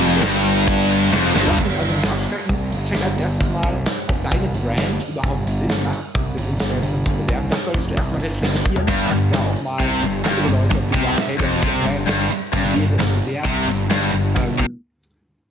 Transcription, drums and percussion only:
0.23 snare, crash
0.45 crash
0.67 kick, crash
0.91 crash
1.13 snare, crash
1.25 snare
1.36 snare
1.47 floor tom
1.58 kick, crash
1.81 open hi-hat
2.03 snare, open hi-hat
2.26 open hi-hat
2.49 kick, open hi-hat
2.72 open hi-hat
2.94 snare, open hi-hat
3.18 open hi-hat
3.41 kick, open hi-hat
3.63 kick, open hi-hat
3.86 snare, open hi-hat
4.09 kick, open hi-hat
4.31 kick, open hi-hat
4.54 open hi-hat
4.77 snare, open hi-hat
5.01 open hi-hat
5.24 kick, open hi-hat
5.47 open hi-hat
5.69 snare, open hi-hat
5.93 open hi-hat
6.15 kick, open hi-hat
6.38 open hi-hat
6.60 snare, open hi-hat
6.83 open hi-hat
7.06 kick, open hi-hat
7.28 kick, open hi-hat
7.52 snare, open hi-hat
7.74 kick, open hi-hat
7.97 kick, open hi-hat
8.20 open hi-hat
8.43 snare
8.55 snare
8.65 kick
8.76 floor tom
8.88 kick, open hi-hat
9.11 open hi-hat
9.33 snare, open hi-hat
9.56 open hi-hat
9.79 kick, open hi-hat
10.02 open hi-hat
10.25 snare, open hi-hat
10.48 open hi-hat
10.71 kick, open hi-hat
10.94 kick, open hi-hat
11.17 snare, open hi-hat
11.40 kick, open hi-hat
11.63 kick, open hi-hat
11.85 open hi-hat
12.08 snare, open hi-hat
12.30 open hi-hat
12.53 kick, open hi-hat
12.77 open hi-hat
13.00 snare, open hi-hat
13.22 open hi-hat
13.45 kick, open hi-hat
13.67 open hi-hat
13.90 snare, open hi-hat
14.13 open hi-hat
14.36 kick, open hi-hat
14.59 kick, open hi-hat

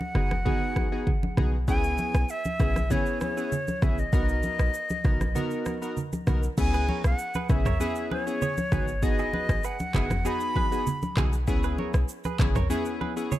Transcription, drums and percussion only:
0.01 high conga
0.15 cross-stick, low conga
0.31 cross-stick, high conga
0.46 kick, low conga
0.76 kick, cross-stick, high conga
1.07 kick, low conga
1.23 high conga
1.37 cross-stick, high conga, low conga
1.68 kick, shaker
1.84 shaker
1.98 high conga, shaker
2.14 cross-stick, shaker
2.29 shaker
2.45 high conga, shaker
2.60 kick, cross-stick, low conga, shaker
2.76 cross-stick, high conga, shaker
2.91 kick, low conga, shaker
3.06 shaker
3.21 cross-stick, high conga, shaker
3.38 shaker
3.52 low conga, shaker
3.68 high conga, shaker
3.82 kick, cross-stick, high conga, low conga, shaker
3.98 shaker
4.13 kick, shaker
4.29 shaker
4.43 high conga, shaker
4.59 cross-stick, shaker
4.74 shaker
4.89 high conga, shaker
5.04 kick, cross-stick, high conga, low conga, shaker
5.21 cross-stick, high conga, shaker
5.36 low conga, shaker
5.51 shaker
5.66 cross-stick, high conga, shaker
5.82 shaker
5.97 low conga, shaker
6.13 high conga, shaker
6.27 cross-stick, high conga, low conga, shaker
6.43 shaker
6.58 kick, crash, shaker
6.73 shaker
6.89 high conga
7.04 cross-stick, shaker
7.19 shaker
7.34 high conga, shaker
7.49 kick, cross-stick, high conga, low conga, shaker
7.65 cross-stick, mid tom, high conga, shaker
7.81 shaker
7.96 shaker
8.11 high conga
8.27 shaker
8.42 low conga, shaker
8.57 high conga, shaker
8.72 kick, cross-stick, high conga, low conga, shaker
8.88 shaker
9.03 kick, shaker
9.18 shaker
9.33 high conga
9.49 kick, cross-stick, shaker
9.64 shaker
9.79 high conga, shaker
9.94 kick, cross-stick, clap, high conga, low conga, shaker
10.10 cross-stick, mid tom, high conga, shaker
10.25 shaker
10.40 shaker
10.56 kick, high conga
10.72 shaker
10.87 low conga, shaker
11.02 high conga, shaker
11.17 cross-stick, clap, high conga, low conga, shaker
11.33 shaker
11.48 kick, shaker
11.63 shaker
11.78 high conga
11.94 cross-stick, shaker
12.09 shaker
12.24 high conga, shaker
12.39 kick, cross-stick, clap, high conga, low conga, shaker
12.55 cross-stick, mid tom, high conga, shaker
12.70 shaker
12.85 shaker
13.01 high conga
13.17 shaker
13.32 low conga, shaker

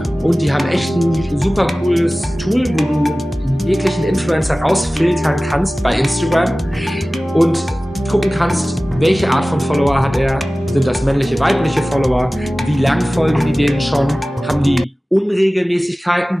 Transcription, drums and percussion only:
0.05 kick, closed hi-hat, shaker
0.20 shaker
0.32 shaker
0.47 closed hi-hat, shaker
0.60 finger snap, closed hi-hat, low woodblock, shaker
0.74 shaker
0.87 closed hi-hat, shaker
1.01 closed hi-hat, shaker
1.14 kick, closed hi-hat, shaker
1.29 shaker
1.42 kick, closed hi-hat, low woodblock, shaker
1.56 closed hi-hat, shaker
1.69 finger snap, closed hi-hat, shaker
1.84 shaker
1.96 closed hi-hat, shaker
2.11 closed hi-hat, shaker
2.23 kick, closed hi-hat, low woodblock, shaker
2.38 shaker
2.51 shaker
2.65 closed hi-hat, shaker
2.78 finger snap, closed hi-hat, shaker
2.93 shaker
3.06 closed hi-hat, low woodblock, shaker
3.20 closed hi-hat, shaker
3.32 kick, closed hi-hat, shaker
3.47 shaker
3.60 closed hi-hat, shaker
3.74 closed hi-hat, shaker
3.87 finger snap, closed hi-hat, low woodblock, shaker
4.02 shaker
4.15 shaker
4.29 closed hi-hat, shaker
4.41 kick, closed hi-hat, shaker
4.57 shaker
4.69 low woodblock, shaker
4.83 kick, closed hi-hat, shaker
4.97 finger snap, closed hi-hat, shaker
5.11 shaker
5.24 closed hi-hat, shaker
5.38 closed hi-hat, shaker
5.50 kick, closed hi-hat, low woodblock, shaker
5.65 shaker
5.78 kick, closed hi-hat, shaker
5.92 closed hi-hat, shaker
6.04 finger snap, closed hi-hat, shaker
6.19 shaker
6.32 closed hi-hat, low woodblock, shaker
6.46 closed hi-hat, shaker
6.59 kick, closed hi-hat, shaker
6.73 darbuka tek, darbuka dum, shaker
6.86 darbuka ka, low woodblock, shaker
7.01 closed hi-hat, shaker
7.14 finger snap, closed hi-hat, shaker
7.28 shaker
7.41 closed hi-hat, darbuka ka, shaker
7.54 closed hi-hat, darbuka tek, shaker
7.68 kick, closed hi-hat, low woodblock, shaker
7.83 shaker
7.95 closed hi-hat, shaker
8.10 closed hi-hat, shaker
8.23 finger snap, closed hi-hat, shaker
8.37 darbuka ka, shaker
8.50 low woodblock, shaker
8.64 closed hi-hat, darbuka ka, darbuka tek, shaker
8.77 kick, closed hi-hat, shaker
8.91 darbuka tek, darbuka dum, shaker
9.05 darbuka ka, shaker
9.19 closed hi-hat, shaker
9.32 finger snap, closed hi-hat, low woodblock, shaker
9.47 shaker
9.60 closed hi-hat, shaker
9.73 closed hi-hat, darbuka tek, shaker
9.87 kick, closed hi-hat, shaker
9.99 darbuka dum, shaker
10.13 kick, closed hi-hat, darbuka ka, darbuka tek, low woodblock, shaker
10.28 closed hi-hat, shaker
10.41 finger snap, closed hi-hat, shaker
10.55 shaker
10.67 closed hi-hat, darbuka dum, shaker
10.82 closed hi-hat, darbuka ka, shaker
10.95 kick, closed hi-hat, low woodblock, shaker
11.10 darbuka tek, darbuka dum, shaker
11.23 darbuka ka, shaker
11.37 closed hi-hat, shaker
11.50 finger snap, closed hi-hat, shaker
11.65 shaker
11.77 closed hi-hat, darbuka ka, low woodblock, shaker
11.91 closed hi-hat, darbuka tek, shaker
12.04 kick, closed hi-hat, shaker
12.19 shaker
12.32 closed hi-hat, shaker
12.46 closed hi-hat, shaker
12.59 finger snap, closed hi-hat, low woodblock, shaker
12.73 darbuka ka, shaker
12.86 shaker
13.01 closed hi-hat, darbuka ka, darbuka tek, shaker
13.13 closed hi-hat, shaker
13.28 darbuka tek, darbuka dum, shaker
13.40 closed hi-hat, darbuka ka, low woodblock, shaker
13.54 closed hi-hat, shaker
13.68 finger snap, closed hi-hat, shaker
13.82 darbuka ka, shaker
13.95 closed hi-hat, darbuka ka, shaker
14.09 closed hi-hat, darbuka tek, shaker
14.22 closed hi-hat, low woodblock, shaker
14.37 darbuka dum, shaker
14.50 closed hi-hat, darbuka ka, darbuka tek, shaker
14.65 closed hi-hat, shaker
14.77 finger snap, closed hi-hat, shaker

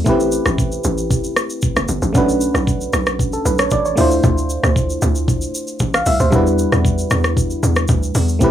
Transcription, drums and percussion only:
0.06 kick, shaker
0.20 shaker
0.32 shaker
0.46 cross-stick, shaker
0.58 kick, shaker
0.72 shaker
0.84 shaker
0.98 shaker
1.11 kick, shaker
1.24 shaker
1.36 cross-stick, shaker
1.50 shaker
1.62 kick, shaker
1.76 cross-stick, shaker
1.88 shaker
2.02 shaker
2.15 kick, shaker
2.29 shaker
2.41 shaker
2.55 cross-stick, shaker
2.67 kick, shaker
2.81 shaker
2.93 cross-stick, shaker
3.07 cross-stick, shaker
3.19 kick, shaker
3.33 shaker
3.46 shaker
3.59 cross-stick, shaker
3.71 kick, shaker
3.85 shaker
3.97 open hi-hat, shaker
4.11 shaker
4.24 kick, shaker
4.38 shaker
4.50 shaker
4.64 cross-stick, shaker
4.76 kick, shaker
4.90 shaker
5.02 shaker
5.15 shaker
5.28 kick, shaker
5.41 shaker
5.55 shaker
5.67 shaker
5.79 kick, shaker
5.94 cross-stick, shaker
6.06 open hi-hat, shaker
6.20 shaker
6.32 kick, shaker
6.47 shaker
6.59 shaker
6.72 cross-stick, shaker
6.85 kick, shaker
6.98 shaker
7.11 cross-stick, shaker
7.24 cross-stick, shaker
7.37 kick, shaker
7.50 shaker
7.63 shaker
7.76 cross-stick, shaker
7.88 kick, shaker
8.03 shaker
8.15 open hi-hat, shaker
8.29 shaker
8.41 kick, shaker

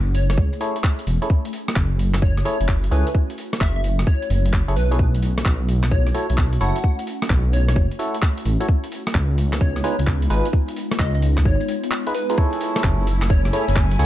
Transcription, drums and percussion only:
0.15 open hi-hat
0.30 cross-stick, closed hi-hat
0.38 kick
0.53 closed hi-hat
0.61 open hi-hat
0.76 closed hi-hat
0.84 kick, clap
0.99 closed hi-hat
1.07 open hi-hat
1.22 closed hi-hat
1.30 kick
1.45 closed hi-hat
1.53 open hi-hat
1.68 cross-stick, closed hi-hat
1.76 kick, clap
1.99 open hi-hat
2.14 cross-stick, clap, closed hi-hat
2.22 kick
2.37 cross-stick, closed hi-hat
2.45 open hi-hat
2.61 closed hi-hat
2.68 kick, clap
2.84 closed hi-hat
2.92 open hi-hat
3.07 closed hi-hat
3.15 kick
3.30 closed hi-hat
3.38 open hi-hat
3.53 cross-stick, closed hi-hat
3.61 kick, clap
3.84 open hi-hat
3.99 cross-stick, closed hi-hat
4.07 kick
4.22 closed hi-hat
4.30 open hi-hat
4.45 closed hi-hat
4.53 kick, clap
4.69 closed hi-hat
4.77 open hi-hat
4.92 closed hi-hat
4.99 kick
5.15 closed hi-hat
5.23 open hi-hat
5.38 cross-stick, closed hi-hat
5.45 kick, clap
5.69 open hi-hat
5.84 cross-stick, clap, closed hi-hat
5.91 kick
6.07 cross-stick, closed hi-hat
6.15 open hi-hat
6.30 closed hi-hat
6.38 kick, clap
6.53 closed hi-hat
6.61 open hi-hat
6.76 closed hi-hat
6.84 kick
6.99 closed hi-hat
7.07 open hi-hat
7.22 cross-stick, closed hi-hat
7.30 kick, clap
7.53 open hi-hat
7.68 cross-stick, closed hi-hat
7.76 kick
7.91 closed hi-hat
7.99 open hi-hat
8.14 closed hi-hat
8.22 kick, clap
8.38 closed hi-hat
8.45 open hi-hat
8.61 closed hi-hat
8.69 kick
8.84 closed hi-hat
8.92 open hi-hat
9.07 cross-stick, closed hi-hat
9.15 kick, clap
9.38 open hi-hat
9.53 cross-stick, clap, closed hi-hat
9.61 kick
9.76 cross-stick, closed hi-hat
9.84 open hi-hat
9.99 closed hi-hat
10.07 kick, clap
10.22 closed hi-hat
10.30 open hi-hat
10.45 closed hi-hat
10.53 kick
10.68 closed hi-hat
10.76 open hi-hat
10.91 cross-stick, closed hi-hat
10.99 kick, clap
11.15 closed hi-hat
11.22 open hi-hat
11.37 kick, cross-stick, clap, closed hi-hat
11.45 kick
11.61 closed hi-hat
11.68 open hi-hat
11.84 closed hi-hat
11.91 clap
12.07 closed hi-hat
12.14 open hi-hat
12.30 closed hi-hat
12.38 kick, cabasa
12.53 closed hi-hat
12.61 open hi-hat, cabasa
12.76 cross-stick, closed hi-hat, cabasa
12.84 kick, clap, cabasa
13.07 open hi-hat, cabasa
13.22 cross-stick, clap, closed hi-hat, cabasa
13.30 kick, cabasa
13.45 cross-stick, closed hi-hat
13.53 open hi-hat, cabasa
13.68 closed hi-hat, cabasa
13.76 kick, clap, cabasa
13.91 closed hi-hat
13.99 open hi-hat, cabasa

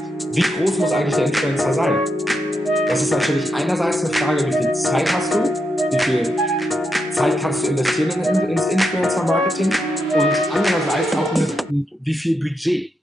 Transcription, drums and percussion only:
0.20 shaker
0.33 shaker
0.43 clap, shaker
0.67 shaker
0.80 shaker
0.90 shaker
1.13 shaker
1.26 shaker
1.35 clap, shaker
1.60 shaker
1.73 shaker
1.83 shaker
2.06 shaker
2.19 shaker
2.29 clap, shaker
2.53 shaker
2.66 shaker
2.76 shaker
2.88 clap
2.99 shaker
3.12 shaker
3.22 clap, shaker
3.46 shaker
3.59 shaker
3.69 shaker
3.92 shaker
4.05 shaker
4.14 clap, shaker
4.39 shaker
4.52 shaker
4.62 shaker
4.85 shaker
4.98 shaker
5.08 clap, shaker
5.32 shaker
5.45 shaker
5.55 shaker
5.78 shaker
5.91 shaker
6.01 clap, shaker
6.25 shaker
6.38 shaker
6.48 shaker
6.60 clap
6.71 shaker
6.84 shaker
6.94 clap, shaker
7.18 shaker
7.31 shaker
7.41 shaker
7.64 shaker
7.77 shaker
7.87 clap, shaker
8.11 shaker
8.24 shaker
8.34 shaker
8.57 shaker
8.70 shaker
8.80 clap, shaker
9.04 shaker
9.17 shaker
9.27 shaker
9.50 shaker
9.63 shaker
9.73 clap, shaker
9.97 shaker
10.10 shaker
10.20 shaker
10.32 clap
10.43 shaker
10.57 shaker
10.66 clap, shaker
10.90 shaker
11.03 shaker
11.12 kick, snare, closed hi-hat, shaker
11.26 closed hi-hat
11.36 open hi-hat, shaker
11.49 snare, closed hi-hat, shaker
11.59 kick, closed hi-hat, shaker

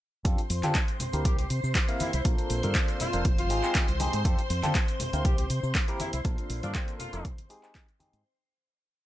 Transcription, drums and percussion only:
0.25 kick, closed hi-hat, shaker
0.38 closed hi-hat, shaker
0.50 open hi-hat, shaker
0.63 clap, closed hi-hat, high conga, shaker
0.75 kick, clap, closed hi-hat, shaker
0.88 closed hi-hat, shaker
1.00 open hi-hat, low conga, shaker
1.13 closed hi-hat, shaker
1.25 kick, closed hi-hat, low conga, shaker
1.38 closed hi-hat, high conga, shaker
1.50 open hi-hat, shaker
1.64 shaker
1.75 kick, clap, closed hi-hat, shaker
1.89 closed hi-hat, shaker
2.00 open hi-hat, high conga, shaker
2.13 closed hi-hat, shaker
2.25 kick, closed hi-hat, shaker
2.38 closed hi-hat, shaker
2.50 open hi-hat, shaker
2.63 closed hi-hat, high conga, shaker
2.75 kick, clap, closed hi-hat, shaker
2.88 closed hi-hat, shaker
3.00 open hi-hat, low conga, shaker
3.13 closed hi-hat, shaker
3.25 kick, closed hi-hat, low conga, shaker
3.38 closed hi-hat, high conga, shaker
3.50 open hi-hat, shaker
3.63 clap, shaker
3.75 kick, clap, closed hi-hat, shaker
3.88 closed hi-hat, shaker
4.00 open hi-hat, high conga, shaker
4.13 closed hi-hat, shaker
4.25 kick, closed hi-hat, shaker
4.39 closed hi-hat, shaker
4.50 open hi-hat, shaker
4.63 clap, closed hi-hat, high conga, shaker
4.75 kick, clap, closed hi-hat, shaker
4.88 closed hi-hat, shaker
5.00 open hi-hat, low conga, shaker
5.13 closed hi-hat, shaker
5.25 kick, closed hi-hat, low conga, shaker
5.38 closed hi-hat, high conga, shaker
5.50 open hi-hat, shaker
5.64 shaker
5.75 kick, clap, closed hi-hat, shaker
5.88 closed hi-hat, shaker
6.00 open hi-hat, high conga, shaker
6.13 closed hi-hat, shaker
6.25 kick, closed hi-hat, shaker
6.38 closed hi-hat, shaker
6.50 open hi-hat, shaker
6.63 closed hi-hat, high conga, shaker
6.75 kick, clap, closed hi-hat, shaker
6.88 closed hi-hat, shaker
7.00 open hi-hat, low conga, shaker
7.13 closed hi-hat, shaker
7.25 kick, closed hi-hat, low conga, shaker
7.38 closed hi-hat, high conga, shaker
7.49 open hi-hat, shaker
7.63 clap, shaker
7.75 kick, clap, closed hi-hat, shaker
7.88 closed hi-hat, shaker
8.00 open hi-hat, high conga, shaker
8.13 closed hi-hat, shaker

